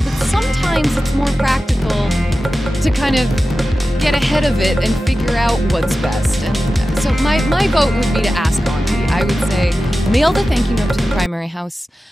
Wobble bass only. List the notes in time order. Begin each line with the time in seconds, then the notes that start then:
0.00 F1
1.69 F1
2.53 G#1
2.96 F1
3.38 F1
5.07 F1
5.91 G#1
6.34 F1
6.76 F1
8.45 F1
9.29 G#1
9.72 F1
10.14 F1